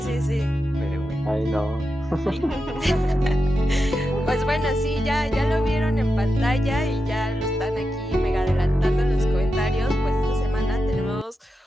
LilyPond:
<<
  \new Staff \with { instrumentName = "Nylon-string guitar" } { \time 4/4 \key fis \minor \tempo 4 = 85 e'2.~ e'8 r8 | fis'4. b'8 a'4. a'8~ | a'2~ a'8 r4 fis'8~ | fis'8 fis'4. a'2 | }
  \new Staff \with { instrumentName = "Steel-string acoustic guitar" } { \time 4/4 \key fis \minor cis8 cis'8 e'8 cis'8 e'8 cis'8 e'8 gis'8 | fis,8 cis'8 a8 a'8 cis'8 a'8 a8 cis'8 | a,8 e'8 cis'8 a'8 e'8 a'8 cis'8 e'8 | fis,8 cis'8 a8 fis'8 cis'8 fis'8 a8 cis'8 | }
  \new Staff \with { instrumentName = "Upright bass" } { \clef bass \time 4/4 \key fis \minor cis,4. cis,2 e,,8 | fis,,4. fis,,2 gis,,8 | a,,4. a,,2 e,,8 | fis,,4. fis,,2 b,,8 | }
>>